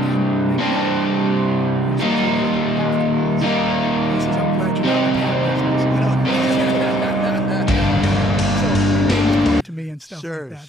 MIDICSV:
0, 0, Header, 1, 4, 480
1, 0, Start_track
1, 0, Tempo, 708885
1, 1366, Time_signature, 4, 2, 24, 8
1, 6504, End_track
2, 0, Start_track
2, 0, Title_t, "Overdriven electric guitar"
2, 0, Program_c, 0, 29
2, 0, Note_on_c, 0, 48, 75
2, 0, Note_on_c, 0, 55, 90
2, 0, Note_on_c, 0, 60, 85
2, 0, Note_on_c, 0, 62, 90
2, 388, Note_off_c, 0, 48, 0
2, 396, Note_off_c, 0, 62, 0
2, 397, Note_on_c, 0, 48, 81
2, 401, Note_off_c, 0, 55, 0
2, 404, Note_off_c, 0, 60, 0
2, 404, Note_on_c, 0, 55, 74
2, 406, Note_on_c, 0, 60, 76
2, 410, Note_on_c, 0, 62, 70
2, 1347, Note_off_c, 0, 48, 0
2, 1353, Note_on_c, 0, 51, 85
2, 1354, Note_off_c, 0, 62, 0
2, 1359, Note_off_c, 0, 55, 0
2, 1362, Note_on_c, 0, 55, 79
2, 1364, Note_off_c, 0, 60, 0
2, 1367, Note_on_c, 0, 58, 98
2, 1372, Note_on_c, 0, 63, 100
2, 2305, Note_off_c, 0, 51, 0
2, 2312, Note_off_c, 0, 58, 0
2, 2312, Note_on_c, 0, 51, 65
2, 2315, Note_off_c, 0, 55, 0
2, 2318, Note_on_c, 0, 55, 70
2, 2323, Note_on_c, 0, 58, 76
2, 2324, Note_off_c, 0, 63, 0
2, 2327, Note_on_c, 0, 63, 85
2, 3265, Note_off_c, 0, 51, 0
2, 3270, Note_off_c, 0, 58, 0
2, 3272, Note_off_c, 0, 63, 0
2, 3273, Note_on_c, 0, 48, 84
2, 3276, Note_off_c, 0, 55, 0
2, 3279, Note_on_c, 0, 55, 75
2, 3284, Note_on_c, 0, 60, 85
2, 3287, Note_on_c, 0, 63, 81
2, 4225, Note_off_c, 0, 48, 0
2, 4230, Note_off_c, 0, 60, 0
2, 4232, Note_off_c, 0, 63, 0
2, 4232, Note_on_c, 0, 48, 74
2, 4234, Note_off_c, 0, 55, 0
2, 4237, Note_on_c, 0, 55, 67
2, 4243, Note_on_c, 0, 60, 73
2, 4248, Note_on_c, 0, 63, 71
2, 5185, Note_off_c, 0, 48, 0
2, 5190, Note_off_c, 0, 60, 0
2, 5192, Note_off_c, 0, 63, 0
2, 5196, Note_on_c, 0, 43, 84
2, 5202, Note_on_c, 0, 50, 84
2, 5204, Note_off_c, 0, 55, 0
2, 5207, Note_on_c, 0, 55, 85
2, 5211, Note_on_c, 0, 58, 84
2, 5213, Note_on_c, 0, 62, 93
2, 6146, Note_off_c, 0, 43, 0
2, 6149, Note_off_c, 0, 50, 0
2, 6154, Note_off_c, 0, 58, 0
2, 6159, Note_on_c, 0, 43, 71
2, 6162, Note_off_c, 0, 55, 0
2, 6163, Note_on_c, 0, 50, 64
2, 6164, Note_on_c, 0, 55, 74
2, 6167, Note_on_c, 0, 58, 74
2, 6172, Note_off_c, 0, 62, 0
2, 6175, Note_on_c, 0, 62, 75
2, 6504, Note_off_c, 0, 43, 0
2, 6504, Note_off_c, 0, 50, 0
2, 6504, Note_off_c, 0, 55, 0
2, 6504, Note_off_c, 0, 58, 0
2, 6504, Note_off_c, 0, 62, 0
2, 6504, End_track
3, 0, Start_track
3, 0, Title_t, "Fingered electric bass"
3, 0, Program_c, 1, 33
3, 5198, Note_on_c, 1, 31, 83
3, 5420, Note_off_c, 1, 31, 0
3, 5439, Note_on_c, 1, 31, 84
3, 5661, Note_off_c, 1, 31, 0
3, 5682, Note_on_c, 1, 31, 80
3, 5902, Note_off_c, 1, 31, 0
3, 5919, Note_on_c, 1, 31, 94
3, 6140, Note_off_c, 1, 31, 0
3, 6156, Note_on_c, 1, 31, 95
3, 6379, Note_off_c, 1, 31, 0
3, 6398, Note_on_c, 1, 38, 80
3, 6504, Note_off_c, 1, 38, 0
3, 6504, End_track
4, 0, Start_track
4, 0, Title_t, "Drums"
4, 5201, Note_on_c, 9, 36, 119
4, 5201, Note_on_c, 9, 51, 102
4, 5269, Note_off_c, 9, 36, 0
4, 5269, Note_off_c, 9, 51, 0
4, 5440, Note_on_c, 9, 51, 66
4, 5508, Note_off_c, 9, 51, 0
4, 5678, Note_on_c, 9, 51, 85
4, 5746, Note_off_c, 9, 51, 0
4, 5925, Note_on_c, 9, 51, 60
4, 5993, Note_off_c, 9, 51, 0
4, 6159, Note_on_c, 9, 51, 87
4, 6162, Note_on_c, 9, 38, 112
4, 6227, Note_off_c, 9, 51, 0
4, 6230, Note_off_c, 9, 38, 0
4, 6404, Note_on_c, 9, 51, 63
4, 6471, Note_off_c, 9, 51, 0
4, 6504, End_track
0, 0, End_of_file